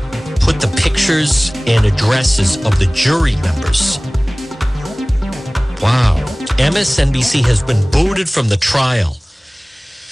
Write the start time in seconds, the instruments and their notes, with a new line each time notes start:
Already playing: analog synth pad D#3 C4 A#4, string section C4 G4 C5
0.02 acid bass C3
0.13 acid bass A#2, cross-stick, snare, open hi-hat, ride
0.26 acid bass D#3, closed hi-hat
0.36 acid bass C3, analog synth pad G4, kick, closed hi-hat, ride
0.49 acid bass D3, string section D#5, snare, ride
0.60 acid bass A#3, cross-stick, open hi-hat, ride
0.73 acid bass C4, vibraphone G4, closed hi-hat
0.83 acid bass D#3, vibraphone G4, kick, snare, clap, closed hi-hat, open hi-hat
0.97 acid bass G3, cross-stick, snare
1.07 acid bass C3, open hi-hat, ride
1.20 acid bass C3, closed hi-hat
1.31 acid bass C3, kick, cross-stick, closed hi-hat, ride
1.44 acid bass F3
1.54 acid bass C4, snare, open hi-hat, ride
1.68 acid bass C4, cross-stick, closed hi-hat
1.78 acid bass C3, kick, snare, clap, closed hi-hat, ride
1.91 acid bass D3
2.02 acid bass A#3, cross-stick, open hi-hat, ride
2.15 acid bass C4, snare, closed hi-hat
2.25 acid bass D#3, kick, closed hi-hat, ride
2.38 acid bass G3, cross-stick, snare
2.49 acid bass C3, vibraphone D#4, open hi-hat, ride
2.62 acid bass C3, vibraphone G4, closed hi-hat
2.72 acid bass C3, kick, cross-stick, snare, clap, closed hi-hat, ride
2.86 acid bass F3, ride
2.96 acid bass C4, open hi-hat, ride
3.09 acid bass C4, cross-stick, snare, closed hi-hat
3.20 acid bass C3, kick, closed hi-hat, ride
3.33 acid bass D3
3.43 acid bass A#3, cross-stick, snare, open hi-hat, ride
3.56 acid bass C4, closed hi-hat, ride
3.67 acid bass D#3, kick, snare, clap, closed hi-hat, ride
3.80 acid bass G3, cross-stick
3.91 acid bass C3, open hi-hat, ride
4.04 acid bass C3, closed hi-hat
4.14 acid bass C3, kick, cross-stick, closed hi-hat, ride
4.27 acid bass F3, string section A#4, snare, ride
4.38 acid bass C4, open hi-hat, ride
4.51 acid bass C4, cross-stick, closed hi-hat
4.61 acid bass C3, kick, snare, clap, closed hi-hat, open hi-hat
4.75 acid bass D3, snare
4.85 acid bass A#3, cross-stick, open hi-hat, ride
4.98 acid bass C4, closed hi-hat
5.09 acid bass D#3, kick, closed hi-hat, ride
5.22 acid bass G3, cross-stick
5.32 acid bass C3, snare, open hi-hat, ride
5.46 acid bass C3, closed hi-hat
5.56 acid bass C3, kick, cross-stick, snare, clap, closed hi-hat, ride
5.69 acid bass F3
5.80 acid bass C4, open hi-hat, ride
5.93 acid bass C4, cross-stick, snare, closed hi-hat
6.03 acid bass C3, kick, closed hi-hat, ride
6.16 acid bass D3, snare
6.27 acid bass A#3, cross-stick, open hi-hat, ride
6.40 acid bass C4, closed hi-hat
6.50 acid bass D#3, kick, snare, clap, closed hi-hat, ride
6.64 acid bass G3, cross-stick, ride
6.74 acid bass C3, open hi-hat, ride
6.87 acid bass C3, snare, closed hi-hat
6.98 acid bass C3, kick, cross-stick, closed hi-hat, ride
7.11 acid bass F3
7.21 acid bass C4, snare, open hi-hat, ride
7.35 acid bass A#2, cross-stick, closed hi-hat, ride
7.45 acid bass C3, kick, snare, clap, closed hi-hat, ride
7.58 acid bass C3
7.69 acid bass D3, cross-stick, open hi-hat, ride
7.82 acid bass C3, closed hi-hat
7.92 acid bass D#3, analog synth pad C5, kick, closed hi-hat, ride
8.05 acid bass G3, string section D#5, snare, ride